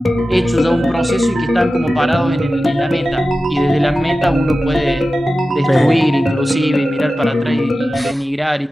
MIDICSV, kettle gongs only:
0, 0, Header, 1, 2, 480
1, 0, Start_track
1, 0, Tempo, 520382
1, 49, Time_signature, 4, 2, 24, 8
1, 4849, Tempo, 495868
1, 6289, Tempo, 475813
1, 7672, End_track
2, 0, Start_track
2, 0, Title_t, "Kettle gongs"
2, 0, Program_c, 0, 14
2, 0, Note_on_c, 0, 46, 55
2, 47, Note_on_c, 0, 70, 64
2, 91, Note_on_c, 0, 34, 84
2, 494, Note_off_c, 0, 46, 0
2, 527, Note_on_c, 0, 59, 30
2, 601, Note_off_c, 0, 59, 0
2, 1455, Note_off_c, 0, 70, 0
2, 1489, Note_on_c, 0, 59, 35
2, 1563, Note_off_c, 0, 59, 0
2, 1971, Note_on_c, 0, 61, 62
2, 2453, Note_on_c, 0, 59, 36
2, 2527, Note_off_c, 0, 59, 0
2, 2921, Note_off_c, 0, 34, 0
2, 2932, Note_on_c, 0, 49, 58
2, 3380, Note_off_c, 0, 61, 0
2, 3421, Note_on_c, 0, 59, 46
2, 3495, Note_off_c, 0, 59, 0
2, 3898, Note_on_c, 0, 61, 52
2, 4338, Note_off_c, 0, 49, 0
2, 4380, Note_on_c, 0, 59, 31
2, 4454, Note_off_c, 0, 59, 0
2, 4851, Note_on_c, 0, 49, 58
2, 5295, Note_off_c, 0, 61, 0
2, 5338, Note_on_c, 0, 59, 39
2, 5415, Note_off_c, 0, 59, 0
2, 5817, Note_on_c, 0, 61, 60
2, 6250, Note_off_c, 0, 49, 0
2, 6292, Note_on_c, 0, 59, 33
2, 6372, Note_off_c, 0, 59, 0
2, 6776, Note_on_c, 0, 46, 52
2, 7214, Note_off_c, 0, 61, 0
2, 7257, Note_on_c, 0, 59, 39
2, 7337, Note_off_c, 0, 59, 0
2, 7672, Note_off_c, 0, 46, 0
2, 7672, End_track
0, 0, End_of_file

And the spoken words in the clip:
hecho ya un proceso y que están como parados en, la meta. Y desde la meta uno puede destruir inclusive y mirar para atrás y, denigrar y